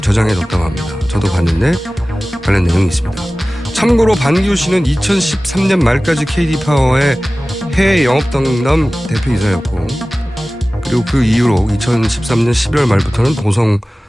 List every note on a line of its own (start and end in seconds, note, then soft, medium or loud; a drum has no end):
0.00 13.42 A#3 medium
0.00 2.00 A#4 medium
0.05 0.12 A#2 loud
0.05 kick loud
0.05 closed hi-hat medium
0.17 0.31 G#2 loud
0.29 0.33 A#2 medium
0.29 open hi-hat loud
0.41 0.45 A#3 loud
0.41 closed hi-hat medium
0.53 0.67 A#3 medium
0.53 kick loud
0.53 clap loud
0.53 closed hi-hat medium
0.65 0.69 A#2 medium
0.65 mid tom medium
0.77 0.87 D#3 medium
0.77 open hi-hat loud
0.89 closed hi-hat medium
1.01 kick loud
1.01 open hi-hat medium
1.13 1.20 G#2 loud
1.25 1.51 F3 medium
1.25 open hi-hat loud
1.37 closed hi-hat soft
1.37 mid tom medium
1.49 1.59 A#3 medium
1.49 kick loud
1.49 clap loud
1.49 closed hi-hat medium
1.73 1.77 G#2 medium
1.73 open hi-hat loud
1.85 1.92 A#3 medium
1.85 closed hi-hat medium
1.97 2.04 A#2 loud
1.97 5.83 D#4 medium
1.97 kick loud
1.97 closed hi-hat medium
2.09 2.23 G#2 loud
2.21 2.25 A#2 medium
2.21 open hi-hat loud
2.33 2.37 A#3 loud
2.33 closed hi-hat medium
2.45 2.59 A#3 medium
2.45 kick loud
2.45 clap loud
2.45 closed hi-hat medium
2.57 2.61 A#2 medium
2.69 2.79 D#3 medium
2.69 open hi-hat loud
2.81 closed hi-hat medium
2.93 kick loud
2.93 closed hi-hat medium
3.05 3.12 G#2 loud
3.17 3.43 F3 medium
3.17 open hi-hat loud
3.29 closed hi-hat soft
3.41 3.51 A#3 medium
3.41 kick loud
3.41 clap loud
3.41 closed hi-hat medium
3.65 3.69 G#2 medium
3.65 open hi-hat loud
3.77 3.84 A#3 medium
3.77 closed hi-hat medium
3.77 mid tom medium
3.89 3.96 A#2 loud
3.89 kick loud
3.89 closed hi-hat medium
4.01 4.15 G#2 loud
4.13 4.17 A#2 medium
4.13 open hi-hat loud
4.25 4.29 A#3 loud
4.25 closed hi-hat soft
4.37 4.51 A#3 medium
4.37 kick loud
4.37 clap loud
4.37 closed hi-hat medium
4.49 4.53 A#2 medium
4.49 mid tom medium
4.61 4.71 D#3 medium
4.61 open hi-hat loud
4.73 closed hi-hat medium
4.85 kick loud
4.85 open hi-hat medium
4.97 5.11 G#2 loud
5.09 5.13 B2 medium
5.09 open hi-hat loud
5.21 closed hi-hat soft
5.21 mid tom medium
5.33 5.37 G#2 medium
5.33 kick loud
5.33 clap loud
5.33 closed hi-hat medium
5.45 closed hi-hat soft
5.57 5.71 B2 medium
5.57 open hi-hat loud
5.69 5.76 A#3 medium
5.69 closed hi-hat soft
5.81 5.88 A#2 loud
5.81 9.68 A#4 medium
5.81 kick loud
5.81 closed hi-hat medium
5.93 6.06 G#2 loud
6.05 6.09 A#2 medium
6.05 open hi-hat loud
6.17 6.21 A#3 loud
6.17 closed hi-hat soft
6.29 6.42 A#3 medium
6.29 kick loud
6.29 clap loud
6.29 closed hi-hat medium
6.41 6.45 A#2 medium
6.53 6.63 D#3 medium
6.53 open hi-hat loud
6.65 closed hi-hat medium
6.77 kick loud
6.77 closed hi-hat medium
6.89 6.96 G#2 loud
7.01 7.27 F3 medium
7.01 open hi-hat loud
7.13 closed hi-hat soft
7.25 7.35 A#3 medium
7.25 kick loud
7.25 clap loud
7.25 closed hi-hat medium
7.37 7.47 C#3 medium
7.49 7.53 G#2 medium
7.49 open hi-hat loud
7.61 7.68 A#3 medium
7.61 closed hi-hat soft
7.61 mid tom medium
7.73 7.80 A#2 loud
7.73 kick loud
7.73 closed hi-hat medium
7.85 7.99 G#2 loud
7.97 8.01 A#2 medium
7.97 open hi-hat loud
8.09 8.13 A#3 loud
8.09 closed hi-hat soft
8.21 8.35 A#3 medium
8.21 kick loud
8.21 clap loud
8.21 closed hi-hat medium
8.33 8.37 A#2 medium
8.33 mid tom medium
8.45 8.55 D#3 medium
8.45 open hi-hat loud
8.57 closed hi-hat medium
8.69 kick loud
8.69 open hi-hat medium
8.81 8.88 G#2 loud
8.93 9.18 F3 medium
8.93 open hi-hat loud
9.05 closed hi-hat soft
9.05 mid tom medium
9.17 9.27 A#3 medium
9.17 kick loud
9.17 clap loud
9.17 closed hi-hat medium
9.29 9.39 C#3 medium
9.41 9.45 G#2 medium
9.41 open hi-hat loud
9.53 9.60 A#3 medium
9.53 closed hi-hat medium
9.65 9.72 A#2 loud
9.65 13.42 F4 medium
9.65 kick loud
9.65 closed hi-hat medium
9.77 9.90 G#2 loud
9.89 9.93 A#2 medium
9.89 open hi-hat loud
10.01 10.05 A#3 loud
10.01 closed hi-hat medium
10.13 10.26 A#3 medium
10.13 kick loud
10.13 clap loud
10.13 closed hi-hat medium
10.25 10.29 A#2 medium
10.37 10.47 D#3 medium
10.37 open hi-hat loud
10.49 closed hi-hat medium
10.61 kick loud
10.61 closed hi-hat medium
10.73 10.80 G#2 loud
10.85 11.11 F3 medium
10.85 open hi-hat loud
10.97 closed hi-hat medium
11.09 11.19 A#3 medium
11.09 kick loud
11.09 clap loud
11.09 closed hi-hat medium
11.21 11.31 C#3 medium
11.33 11.37 G#2 medium
11.33 open hi-hat loud
11.45 11.52 A#3 medium
11.45 closed hi-hat medium
11.45 mid tom medium
11.57 11.64 A#2 loud
11.57 kick loud
11.57 closed hi-hat medium
11.69 11.83 G#2 loud
11.69 closed hi-hat soft
11.81 11.85 A#2 medium
11.81 open hi-hat loud
11.93 11.97 A#3 loud
11.93 closed hi-hat medium
12.05 12.19 A#3 medium
12.05 kick loud
12.05 clap loud
12.05 closed hi-hat medium
12.17 12.21 A#2 medium
12.17 closed hi-hat soft
12.17 mid tom medium
12.29 12.39 D#3 medium
12.29 open hi-hat loud
12.41 closed hi-hat medium
12.53 kick loud
12.53 open hi-hat medium
12.65 12.72 G#2 loud
12.65 closed hi-hat soft
12.77 12.81 A#2 medium
12.77 open hi-hat loud
12.89 13.03 B2 medium
12.89 closed hi-hat medium
12.89 mid tom medium
13.01 13.08 G#2 medium
13.01 kick loud
13.01 clap loud
13.01 closed hi-hat medium
13.13 13.27 A#2 loud
13.13 closed hi-hat soft
13.25 13.32 B2 medium
13.25 open hi-hat loud
13.37 13.41 C#3 loud
13.37 closed hi-hat medium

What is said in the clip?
저장해 뒀다고 합니다. 저도 봤는데 관련 내용이 있습니다. 참고로 반기호 씨는 2013년 말까지 KD파워의 해외 영업 담당 대표 이사였고 그리고 그 이후로 2013년 11월 말부터는 보성